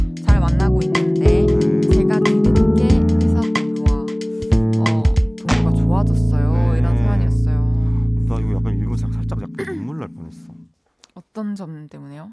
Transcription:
0.00 0.28 E3 soft
0.00 0.30 B3 soft
0.00 0.30 D4 soft
0.17 closed hi-hat soft
0.28 0.76 B1 medium
0.28 0.75 D3 soft
0.28 0.75 E3 soft
0.28 0.75 A3 soft
0.28 0.75 C#4 soft
0.28 kick medium
0.28 closed hi-hat medium
0.48 closed hi-hat soft
0.60 0.92 F#3 medium
0.60 0.91 F#4 medium
0.60 closed hi-hat medium
0.81 closed hi-hat soft
0.92 1.24 E3 medium
0.92 1.26 E4 medium
0.92 cross-stick medium
0.92 closed hi-hat medium
1.16 closed hi-hat soft
1.25 1.55 B1 medium
1.25 1.88 G#3 medium
1.25 1.93 G#4 medium
1.25 kick medium
1.25 closed hi-hat medium
1.48 cross-stick soft
1.48 closed hi-hat soft
1.59 1.89 D3 soft
1.59 1.88 E3 soft
1.59 1.89 A3 soft
1.59 1.89 C#4 soft
1.59 closed hi-hat medium
1.83 closed hi-hat soft
1.89 2.23 F#3 medium
1.89 2.24 F#4 medium
1.89 kick medium
1.89 closed hi-hat medium
2.13 closed hi-hat soft
2.22 2.55 G#3 medium
2.22 2.57 G#4 medium
2.22 cross-stick medium
2.26 closed hi-hat medium
2.44 2.56 A1 medium
2.44 closed hi-hat soft
2.55 2.86 D#2 medium
2.55 2.89 A3 medium
2.55 4.80 A4 medium
2.55 kick medium
2.55 closed hi-hat medium
2.78 closed hi-hat soft
2.89 3.37 E2 medium
2.89 3.83 F#3 soft
2.89 3.84 A3 soft
2.89 3.84 D4 soft
2.89 kick medium
2.89 closed hi-hat medium
3.09 closed hi-hat soft
3.21 closed hi-hat medium
3.42 cross-stick soft
3.42 closed hi-hat soft
3.55 cross-stick medium
3.55 closed hi-hat medium
3.76 closed hi-hat soft
3.86 kick medium
3.86 closed hi-hat soft
4.08 cross-stick soft
4.08 closed hi-hat soft
4.21 closed hi-hat medium
4.42 muted fingered electric bass stroke soft
4.42 closed hi-hat soft
4.52 4.99 A2 medium
4.52 kick medium
4.52 closed hi-hat medium
4.73 closed hi-hat soft
4.86 cross-stick medium
4.86 closed hi-hat medium
5.05 kick medium
5.05 closed hi-hat soft
5.16 kick medium
5.16 closed hi-hat medium
5.38 closed hi-hat soft
5.45 9.32 E3 medium
5.45 9.34 A3 medium
5.50 9.38 A1 medium
5.50 9.37 B3 medium
5.50 9.39 C#4 medium
5.50 snare medium
5.50 clap medium
5.56 9.42 G#4 medium

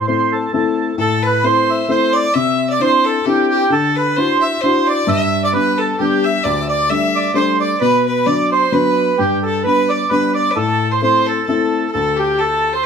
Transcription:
0.07 0.44 A3 soft
0.07 0.45 C4 soft
0.07 0.45 E4 soft
0.07 0.33 C5 medium
0.32 0.52 A4 medium
0.53 0.90 A3 soft
0.53 0.90 C4 soft
0.53 0.90 E4 medium
0.53 0.96 A4 medium
0.98 1.42 A2 medium
0.98 1.24 A4 medium
0.98 1.25 A4 medium
1.23 1.45 B4 medium
1.23 1.44 B4 medium
1.43 1.80 A3 soft
1.43 1.80 C4 soft
1.43 1.81 E4 soft
1.43 1.89 C5 medium
1.43 1.70 C5 loud
1.70 1.91 E5 medium
1.89 2.25 A3 medium
1.89 2.25 C4 soft
1.89 2.26 E4 medium
1.89 2.14 C5 medium
1.89 2.15 C5 medium
2.13 2.35 D5 medium
2.13 2.34 D5 medium
2.34 2.79 C3 medium
2.34 2.69 E5 medium
2.34 2.72 E5 medium
2.70 2.82 D5 medium
2.70 2.81 D5 medium
2.79 3.16 C4 soft
2.79 3.17 D4 soft
2.79 3.17 E4 soft
2.79 3.06 C5 medium
2.79 3.07 C5 medium
3.05 3.27 A4 medium
3.05 3.25 A4 medium
3.25 3.62 C4 soft
3.25 3.62 D4 soft
3.25 3.63 E4 medium
3.25 3.49 G4 medium
3.25 3.74 G4 medium
3.50 3.70 G4 medium
3.70 4.15 D3 medium
3.70 3.97 A4 medium
3.70 3.97 A4 loud
3.96 4.18 B4 medium
4.16 4.54 D4 soft
4.16 4.54 E4 soft
4.16 4.54 F#4 soft
4.16 4.40 C5 medium
4.16 4.43 C5 medium
4.41 4.62 E5 medium
4.61 5.00 D4 medium
4.61 5.00 E4 soft
4.61 5.00 F#4 medium
4.61 4.88 C5 medium
4.87 5.10 D5 medium
4.87 5.08 D5 medium
5.07 5.52 G2 medium
5.07 5.44 E5 loud
5.07 5.44 E5 medium
5.44 5.53 D5 medium
5.44 5.54 D5 medium
5.53 5.90 G3 soft
5.53 5.90 B3 soft
5.53 5.91 D4 soft
5.53 5.79 B4 medium
5.78 5.98 A4 medium
5.78 6.00 A4 medium
5.98 6.36 G3 medium
5.98 6.36 B3 soft
5.98 6.37 D4 medium
5.98 6.25 G4 medium
6.24 6.45 E5 medium
6.44 6.89 D2 medium
6.44 6.68 D5 medium
6.44 6.62 D5 loud
6.61 6.68 E5 medium
6.69 6.91 D5 medium
6.69 6.89 D5 medium
6.89 7.26 G3 soft
6.89 7.27 A3 soft
6.89 7.27 D4 soft
6.89 7.34 E5 medium
6.89 7.16 E5 medium
7.16 7.37 D5 medium
7.34 7.71 G3 medium
7.34 7.72 A3 soft
7.34 7.72 D4 medium
7.34 7.58 C5 medium
7.34 7.59 C5 medium
7.60 7.80 D5 medium
7.60 7.82 D5 medium
7.81 8.26 B2 medium
7.81 8.04 B4 medium
7.81 8.06 B4 loud
8.06 8.27 B4 medium
8.06 8.26 B4 medium
8.26 8.63 F#3 soft
8.26 8.64 B3 soft
8.26 8.64 D4 soft
8.26 8.51 D5 medium
8.26 8.50 D5 medium
8.52 8.74 C5 medium
8.72 9.09 F#3 medium
8.72 9.09 B3 soft
8.72 9.10 D4 medium
8.72 9.18 B4 medium
8.72 9.20 B4 medium
9.18 9.63 G2 medium
9.18 9.44 G4 medium
9.18 9.42 G4 medium
9.43 9.63 A4 medium
9.43 9.64 A4 medium
9.63 10.01 G3 soft
9.63 10.02 B3 soft
9.63 10.02 D4 soft
9.63 9.89 B4 medium
9.63 9.92 B4 medium
9.89 10.10 D5 medium
10.10 10.47 G3 soft
10.10 10.47 B3 soft
10.10 10.47 D4 medium
10.10 10.33 B4 medium
10.10 10.34 B4 medium
10.35 10.54 D5 medium
10.35 10.52 D5 medium
10.50 10.58 B4 medium
10.56 11.00 A2 medium
10.56 10.89 A4 medium
10.56 10.93 A4 medium
10.91 11.01 C5 medium
11.02 11.38 A3 soft
11.02 11.39 C4 soft
11.02 11.38 E4 soft
11.02 11.28 C5 medium
11.26 11.46 A4 medium
11.26 11.47 A4 medium
11.46 11.84 A3 medium
11.46 11.84 C4 soft
11.46 11.85 E4 medium
11.46 11.89 A4 medium
11.46 11.90 A4 medium
11.92 12.86 D2 medium
11.92 12.18 A4 medium
12.16 12.40 G4 medium
12.39 12.74 A4 medium
12.39 12.75 A4 medium
12.73 12.85 C5 medium

